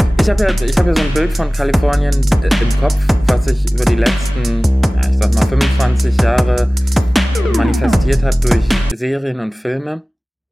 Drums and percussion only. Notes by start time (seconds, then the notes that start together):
0.19 kick, closed hi-hat
0.38 closed hi-hat
0.49 snare
0.58 closed hi-hat
0.68 closed hi-hat
0.72 closed hi-hat
0.77 kick, closed hi-hat
0.96 snare, closed hi-hat
1.16 closed hi-hat
1.35 closed hi-hat
1.54 open hi-hat
1.74 kick, closed hi-hat
1.93 closed hi-hat
2.12 closed hi-hat
2.23 closed hi-hat
2.27 closed hi-hat
2.32 kick, closed hi-hat
2.51 snare, closed hi-hat
2.71 closed hi-hat
2.90 closed hi-hat
3.09 kick, closed hi-hat
3.29 kick, closed hi-hat
3.48 closed hi-hat
3.67 closed hi-hat
3.78 closed hi-hat
3.82 closed hi-hat
3.87 kick, closed hi-hat
4.06 snare, closed hi-hat
4.25 closed hi-hat
4.45 closed hi-hat
4.64 closed hi-hat
4.83 kick, closed hi-hat
5.03 closed hi-hat
5.22 closed hi-hat
5.32 closed hi-hat
5.37 closed hi-hat
5.41 kick, closed hi-hat
5.61 snare, closed hi-hat
5.80 closed hi-hat
6.00 closed hi-hat
6.19 kick, closed hi-hat
6.38 kick, closed hi-hat
6.58 closed hi-hat
6.77 closed hi-hat
6.87 closed hi-hat
6.92 closed hi-hat
6.96 kick, closed hi-hat
7.16 snare, closed hi-hat
7.35 closed hi-hat, high tom
7.45 high tom
7.54 closed hi-hat, mid tom
7.65 mid tom
7.74 closed hi-hat
7.84 mid tom
7.93 kick, closed hi-hat
8.12 closed hi-hat
8.32 closed hi-hat
8.42 closed hi-hat
8.47 closed hi-hat
8.51 kick, closed hi-hat
8.70 snare, closed hi-hat